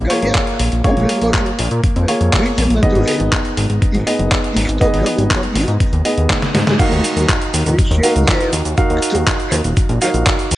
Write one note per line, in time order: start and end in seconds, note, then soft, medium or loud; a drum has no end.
0.10 0.81 A#3 medium
0.10 0.81 F4 medium
0.10 0.81 G#4 medium
0.10 0.81 C#5 medium
0.10 open hi-hat loud
0.22 0.32 G#1 medium
0.22 closed hi-hat soft
0.35 kick loud
0.35 clap loud
0.35 closed hi-hat medium
0.47 closed hi-hat soft
0.59 0.70 A#1 medium
0.59 open hi-hat loud
0.72 0.82 A#1 medium
0.72 closed hi-hat soft
0.84 2.05 A#3 medium
0.84 2.05 F4 medium
0.84 2.05 G#4 medium
0.84 2.05 C#5 loud
0.84 kick loud
0.84 closed hi-hat medium
0.97 1.07 A#1 medium
0.97 closed hi-hat soft
1.09 open hi-hat loud
1.22 1.32 A#1 medium
1.22 closed hi-hat soft
1.34 kick loud
1.34 clap loud
1.34 closed hi-hat medium
1.46 closed hi-hat soft
1.59 1.69 A#1 medium
1.59 open hi-hat loud
1.71 1.81 A#2 medium
1.71 closed hi-hat soft
1.84 kick loud
1.84 closed hi-hat medium
1.96 2.06 F2 medium
1.96 closed hi-hat soft
2.08 2.80 A#3 medium
2.08 2.80 F4 medium
2.08 2.80 G#4 medium
2.08 2.80 C#5 medium
2.08 open hi-hat loud
2.21 2.31 F2 medium
2.21 closed hi-hat soft
2.33 kick loud
2.33 clap loud
2.33 closed hi-hat medium
2.46 closed hi-hat soft
2.58 2.68 A#1 medium
2.58 open hi-hat loud
2.70 2.80 A#1 medium
2.70 closed hi-hat soft
2.83 4.04 B3 medium
2.83 4.04 D#4 medium
2.83 4.04 G#4 medium
2.83 4.04 D#5 loud
2.83 kick loud
2.83 closed hi-hat medium
2.95 3.05 G#1 medium
2.95 closed hi-hat soft
3.08 open hi-hat loud
3.20 3.30 G#1 medium
3.20 closed hi-hat soft
3.32 kick loud
3.32 clap loud
3.32 closed hi-hat medium
3.45 closed hi-hat soft
3.57 3.67 G#1 medium
3.57 open hi-hat loud
3.70 3.79 G#1 medium
3.70 closed hi-hat soft
3.82 kick loud
3.82 closed hi-hat medium
3.94 4.04 G#1 medium
3.94 closed hi-hat soft
4.07 4.78 B3 medium
4.07 4.78 D#4 medium
4.07 4.78 G#4 medium
4.07 4.78 D#5 medium
4.07 open hi-hat loud
4.19 4.29 F#1 medium
4.19 closed hi-hat soft
4.32 kick loud
4.32 clap loud
4.32 closed hi-hat medium
4.44 closed hi-hat soft
4.56 4.66 G#1 loud
4.56 open hi-hat loud
4.69 4.79 G#1 medium
4.69 closed hi-hat soft
4.81 6.02 B3 medium
4.81 6.02 D#4 medium
4.81 6.02 G#4 medium
4.81 6.02 D#5 loud
4.81 kick loud
4.81 closed hi-hat medium
4.93 5.03 G#1 medium
4.93 open hi-hat medium
5.06 open hi-hat loud
5.18 5.28 G#1 medium
5.18 closed hi-hat soft
5.31 kick loud
5.31 clap loud
5.31 closed hi-hat loud
5.43 closed hi-hat soft
5.55 5.65 G#1 medium
5.55 open hi-hat loud
5.68 5.78 G#2 medium
5.68 closed hi-hat soft
5.80 kick loud
5.80 closed hi-hat loud
5.93 6.03 D#2 medium
5.93 closed hi-hat soft
6.05 6.76 B3 medium
6.05 6.76 D#4 medium
6.05 6.76 G#4 medium
6.05 6.76 D#5 medium
6.05 open hi-hat loud
6.18 6.27 D#2 medium
6.18 closed hi-hat soft
6.30 kick loud
6.30 snare medium
6.30 clap loud
6.30 closed hi-hat medium
6.42 snare medium
6.42 closed hi-hat soft
6.54 6.64 G#2 medium
6.54 snare medium
6.54 open hi-hat loud
6.67 6.77 G#2 medium
6.67 snare medium
6.67 closed hi-hat soft
6.79 8.00 D#4 loud
6.79 8.00 F#4 medium
6.79 8.00 A#4 medium
6.79 8.00 F5 loud
6.79 kick loud
6.79 closed hi-hat medium
6.79 crash loud
6.79 cabasa soft
6.92 7.02 D#2 medium
6.92 closed hi-hat soft
6.92 cabasa soft
7.04 open hi-hat loud
7.04 cabasa medium
7.16 7.26 D#2 medium
7.16 closed hi-hat soft
7.16 cabasa soft
7.29 kick loud
7.29 clap loud
7.29 closed hi-hat loud
7.29 cabasa soft
7.42 closed hi-hat soft
7.42 cabasa soft
7.54 7.64 D#2 loud
7.54 open hi-hat loud
7.54 cabasa medium
7.66 7.76 D#2 medium
7.66 closed hi-hat soft
7.66 cabasa soft
7.79 kick loud
7.79 closed hi-hat loud
7.79 cabasa soft
7.91 8.01 D#2 medium
7.91 closed hi-hat soft
7.91 cabasa soft
8.03 8.75 D#4 medium
8.03 8.75 F#4 medium
8.03 8.75 A#4 medium
8.03 8.75 F5 medium
8.03 open hi-hat loud
8.03 cabasa medium
8.16 8.26 C#2 medium
8.16 closed hi-hat soft
8.16 cabasa soft
8.28 kick loud
8.28 clap loud
8.28 closed hi-hat loud
8.28 cabasa soft
8.41 closed hi-hat soft
8.41 cabasa soft
8.53 8.63 D#2 loud
8.53 open hi-hat loud
8.53 cabasa medium
8.65 8.75 D#2 medium
8.65 closed hi-hat soft
8.65 cabasa soft
8.78 9.99 D#4 medium
8.78 9.99 F#4 medium
8.78 9.99 A#4 medium
8.78 9.99 F5 loud
8.78 kick loud
8.78 closed hi-hat medium
8.78 cabasa soft
8.90 9.00 D#2 medium
8.90 closed hi-hat soft
8.90 cabasa soft
9.02 open hi-hat loud
9.02 cabasa medium
9.15 9.25 D#2 medium
9.15 closed hi-hat soft
9.15 cabasa soft
9.27 kick loud
9.27 clap loud
9.27 closed hi-hat medium
9.27 cabasa soft
9.40 closed hi-hat soft
9.40 cabasa soft
9.52 9.62 D#2 medium
9.52 open hi-hat loud
9.52 cabasa medium
9.64 9.74 D#1 medium
9.64 closed hi-hat soft
9.64 cabasa soft
9.77 kick loud
9.77 closed hi-hat loud
9.77 cabasa soft
9.89 9.99 A#1 medium
9.89 closed hi-hat soft
9.89 cabasa soft
10.02 10.55 D#4 medium
10.02 10.55 F#4 medium
10.02 10.55 A#4 medium
10.02 10.55 F5 medium
10.02 open hi-hat loud
10.02 cabasa medium
10.14 10.24 A#1 medium
10.14 closed hi-hat soft
10.14 cabasa soft
10.27 kick loud
10.27 clap loud
10.27 closed hi-hat loud
10.27 cabasa soft
10.39 closed hi-hat soft
10.39 cabasa soft
10.51 10.55 D#1 loud
10.51 open hi-hat loud
10.51 cabasa medium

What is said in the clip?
Галета, он предложил, выйдем на дуэль, и, и кто кого побьет, это будет решением, кто, как, как,